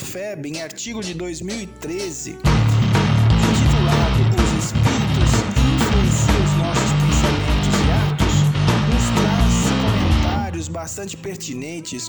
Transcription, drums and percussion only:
0.54 closed hi-hat medium
1.02 closed hi-hat medium
1.49 closed hi-hat medium
1.99 closed hi-hat medium
2.45 kick loud
2.45 snare loud
2.45 crash medium
2.45 shaker medium
2.58 shaker soft
2.69 shaker medium
2.93 snare loud
2.93 crash medium
2.93 shaker medium
3.18 shaker medium
3.30 kick loud
3.30 shaker soft
3.42 snare loud
3.42 crash medium
3.42 shaker loud
3.65 kick loud
3.65 shaker medium
3.77 shaker soft
3.88 snare loud
3.88 crash medium
3.88 shaker loud
4.02 kick loud
4.14 shaker medium
4.37 kick loud
4.37 snare loud
4.37 crash medium
4.37 shaker medium
4.49 shaker soft
4.60 shaker medium
4.84 snare loud
4.84 crash medium
4.84 shaker medium
5.07 shaker medium
5.21 kick loud
5.21 shaker soft
5.32 snare loud
5.32 crash medium
5.32 shaker loud
5.56 kick loud
5.56 shaker medium
5.69 shaker soft
5.79 snare loud
5.79 crash medium
5.79 shaker medium
5.93 kick loud
6.04 shaker medium
6.28 kick loud
6.28 snare loud
6.28 crash medium
6.28 shaker medium
6.42 shaker soft
6.54 shaker medium
6.75 snare loud
6.75 crash medium
6.75 shaker medium
7.00 shaker medium
7.12 kick loud
7.12 shaker soft
7.23 snare loud
7.23 crash medium
7.23 shaker medium
7.48 kick medium
7.48 shaker medium
7.61 shaker soft
7.72 snare loud
7.72 crash medium
7.72 shaker loud
7.84 kick loud
7.96 shaker medium
8.19 kick medium
8.19 snare loud
8.19 crash medium
8.19 shaker loud
8.33 shaker soft
8.44 shaker medium
8.67 snare loud
8.67 crash medium
8.67 shaker medium
8.81 shaker soft
8.92 kick loud
8.92 shaker medium
9.05 shaker soft
9.16 snare loud
9.16 crash medium
9.16 shaker medium
9.40 kick loud
9.40 shaker medium
9.51 shaker soft
9.63 snare medium
9.63 shaker loud
9.88 mid tom loud
9.88 shaker medium
9.99 floor tom loud
9.99 shaker soft
10.11 kick loud
10.11 crash medium
10.11 shaker medium

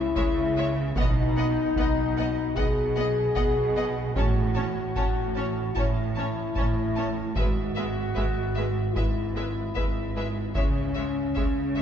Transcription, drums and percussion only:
0.16 taiko medium
0.96 taiko medium
1.76 taiko medium
2.57 taiko medium
3.36 taiko medium
4.16 taiko medium
4.96 taiko medium
5.76 taiko medium
6.56 taiko medium
7.36 taiko medium
8.17 taiko medium
8.96 taiko medium
9.77 taiko medium
10.55 taiko medium
11.37 taiko medium

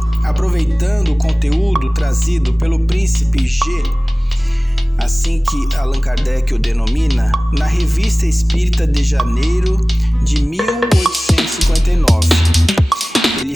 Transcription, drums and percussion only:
0.13 closed hi-hat medium
0.36 closed hi-hat soft
0.59 closed hi-hat medium
1.06 closed hi-hat medium
1.29 closed hi-hat soft
1.52 closed hi-hat medium
1.75 closed hi-hat soft
1.75 high woodblock medium
1.99 closed hi-hat medium
2.22 closed hi-hat soft
2.45 closed hi-hat medium
2.92 closed hi-hat medium
3.15 closed hi-hat soft
3.38 closed hi-hat medium
3.62 closed hi-hat soft
3.62 high woodblock medium
3.85 closed hi-hat medium
4.08 closed hi-hat soft
4.31 closed hi-hat medium
4.78 closed hi-hat medium
5.01 closed hi-hat soft
5.24 closed hi-hat medium
5.48 closed hi-hat soft
5.48 high woodblock medium
5.71 closed hi-hat medium
5.94 closed hi-hat soft
6.17 closed hi-hat medium
6.64 closed hi-hat medium
6.87 closed hi-hat medium
7.10 closed hi-hat medium
7.34 closed hi-hat soft
7.34 high woodblock medium
7.57 closed hi-hat medium
7.80 closed hi-hat soft
8.03 closed hi-hat medium
8.50 closed hi-hat medium
8.73 closed hi-hat medium
8.96 closed hi-hat medium
9.20 closed hi-hat soft
9.20 high woodblock medium
9.43 closed hi-hat medium
9.66 closed hi-hat soft
9.89 closed hi-hat medium
10.36 closed hi-hat medium
10.59 cross-stick medium
10.68 cross-stick medium
10.82 cross-stick medium
10.91 kick loud
10.91 crash loud
11.06 closed hi-hat soft
11.06 high woodblock medium
11.15 open hi-hat loud
11.29 kick medium
11.29 closed hi-hat medium
11.38 snare loud
11.52 closed hi-hat soft
11.61 open hi-hat loud
11.75 closed hi-hat medium
12.08 kick loud
12.08 open hi-hat loud
12.22 closed hi-hat medium
12.31 snare loud
12.45 closed hi-hat medium
12.54 open hi-hat loud
12.69 snare medium
12.69 closed hi-hat medium
12.78 kick loud
12.92 closed hi-hat soft
12.92 high woodblock medium
13.01 open hi-hat loud
13.15 snare medium
13.15 closed hi-hat medium
13.24 snare loud
13.38 closed hi-hat soft

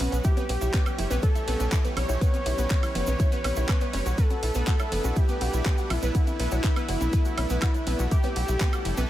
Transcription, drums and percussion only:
0.00 open hi-hat loud
0.00 ride medium
0.12 closed hi-hat soft
0.12 shaker medium
0.24 kick loud
0.24 closed hi-hat medium
0.24 ride medium
0.24 shaker medium
0.37 closed hi-hat soft
0.37 high bongo medium
0.37 high conga medium
0.37 shaker soft
0.49 open hi-hat loud
0.49 ride medium
0.61 closed hi-hat soft
0.61 shaker medium
0.73 kick loud
0.73 clap loud
0.73 closed hi-hat medium
0.73 ride medium
0.73 high bongo soft
0.73 high conga medium
0.73 shaker medium
0.86 closed hi-hat soft
0.86 high woodblock medium
0.86 shaker soft
0.98 open hi-hat loud
0.98 ride medium
0.98 low conga medium
1.11 closed hi-hat soft
1.11 high conga loud
1.11 shaker medium
1.23 kick loud
1.23 closed hi-hat medium
1.23 ride medium
1.23 high bongo medium
1.23 shaker medium
1.35 closed hi-hat soft
1.35 shaker soft
1.48 open hi-hat loud
1.48 ride medium
1.48 high conga medium
1.60 closed hi-hat soft
1.60 high bongo soft
1.60 shaker medium
1.72 kick loud
1.72 clap loud
1.72 closed hi-hat medium
1.72 ride medium
1.72 shaker medium
1.85 closed hi-hat soft
1.85 shaker soft
1.97 open hi-hat loud
1.97 ride medium
1.97 high conga medium
1.97 low conga medium
1.97 high woodblock medium
2.09 closed hi-hat soft
2.09 high bongo medium
2.09 shaker medium
2.21 kick loud
2.21 closed hi-hat medium
2.21 ride medium
2.21 shaker medium
2.34 closed hi-hat soft
2.34 high conga medium
2.34 shaker soft
2.46 open hi-hat loud
2.46 ride medium
2.46 high bongo soft
2.58 closed hi-hat soft
2.58 shaker medium
2.70 kick loud
2.70 clap loud
2.70 closed hi-hat medium
2.70 ride medium
2.70 high conga medium
2.70 shaker medium
2.83 open hi-hat medium
2.83 high woodblock medium
2.83 shaker soft
2.95 open hi-hat loud
2.95 ride medium
2.95 high bongo medium
2.95 low conga medium
3.07 closed hi-hat soft
3.07 high conga medium
3.07 shaker medium
3.19 kick loud
3.19 closed hi-hat medium
3.19 ride medium
3.19 low conga medium
3.19 shaker medium
3.32 closed hi-hat soft
3.32 high bongo soft
3.32 shaker soft
3.44 open hi-hat loud
3.44 ride medium
3.44 high conga medium
3.44 high woodblock medium
3.56 closed hi-hat soft
3.56 shaker medium
3.69 kick loud
3.69 clap loud
3.69 closed hi-hat medium
3.69 ride medium
3.69 high woodblock medium
3.69 shaker medium
3.81 closed hi-hat soft
3.81 high bongo medium
3.81 shaker soft
3.93 open hi-hat loud
3.93 ride medium
3.93 high conga medium
4.06 closed hi-hat soft
4.06 shaker medium
4.18 kick loud
4.18 closed hi-hat medium
4.18 ride medium
4.18 shaker medium
4.30 closed hi-hat soft
4.30 high bongo soft
4.30 high conga medium
4.30 shaker soft
4.43 open hi-hat loud
4.43 ride medium
4.54 closed hi-hat soft
4.54 shaker medium
4.67 kick loud
4.67 clap loud
4.67 closed hi-hat medium
4.67 ride medium
4.67 high conga medium
4.67 shaker medium
4.79 closed hi-hat soft
4.79 high bongo medium
4.79 high woodblock medium
4.79 shaker soft
4.92 open hi-hat loud
4.92 ride medium
4.92 low conga medium
5.04 closed hi-hat soft
5.04 high conga medium
5.04 shaker medium
5.16 kick loud
5.16 closed hi-hat medium
5.16 ride medium
5.16 high bongo soft
5.16 shaker medium
5.28 closed hi-hat soft
5.28 shaker soft
5.41 open hi-hat loud
5.41 ride medium
5.41 high conga medium
5.53 closed hi-hat soft
5.53 shaker medium
5.66 kick loud
5.66 clap loud
5.66 closed hi-hat medium
5.66 ride medium
5.66 high bongo medium
5.66 shaker medium
5.78 closed hi-hat soft
5.78 shaker soft
5.90 open hi-hat loud
5.90 ride medium
5.90 high conga medium
5.90 low conga medium
5.90 high woodblock medium
6.02 closed hi-hat soft
6.02 high bongo soft
6.02 shaker medium
6.15 kick loud
6.15 closed hi-hat medium
6.15 ride medium
6.15 shaker medium
6.27 closed hi-hat soft
6.27 high conga medium
6.27 shaker soft
6.40 open hi-hat loud
6.40 ride medium
6.51 closed hi-hat soft
6.51 high bongo medium
6.51 shaker medium
6.64 kick loud
6.64 clap loud
6.64 closed hi-hat medium
6.64 ride medium
6.64 high conga medium
6.64 shaker medium
6.76 closed hi-hat soft
6.76 high woodblock medium
6.76 shaker soft
6.89 open hi-hat loud
6.89 ride medium
6.89 high bongo soft
6.89 low conga medium
7.01 closed hi-hat soft
7.01 high conga loud
7.01 shaker medium
7.13 kick loud
7.13 closed hi-hat medium
7.13 ride medium
7.13 low conga medium
7.13 shaker medium
7.25 closed hi-hat soft
7.25 shaker soft
7.38 open hi-hat loud
7.38 ride medium
7.38 high bongo medium
7.38 high conga medium
7.38 high woodblock medium
7.50 closed hi-hat soft
7.50 shaker medium
7.62 kick loud
7.62 clap loud
7.62 closed hi-hat medium
7.62 ride medium
7.62 high woodblock medium
7.62 shaker medium
7.74 closed hi-hat soft
7.74 high bongo soft
7.74 shaker soft
7.87 open hi-hat loud
7.87 ride medium
7.87 high conga medium
7.99 closed hi-hat soft
7.99 shaker medium
8.11 kick loud
8.11 closed hi-hat medium
8.11 ride medium
8.11 shaker medium
8.23 closed hi-hat soft
8.23 high bongo medium
8.23 high conga medium
8.23 shaker soft
8.36 open hi-hat loud
8.36 ride medium
8.48 closed hi-hat soft
8.48 shaker medium
8.60 kick loud
8.60 clap loud
8.60 closed hi-hat medium
8.60 ride medium
8.60 high bongo soft
8.60 high conga medium
8.60 shaker medium
8.73 closed hi-hat soft
8.73 high woodblock medium
8.73 shaker soft
8.85 open hi-hat loud
8.85 ride medium
8.85 low conga medium
8.97 closed hi-hat soft
8.97 high conga loud
8.97 shaker medium

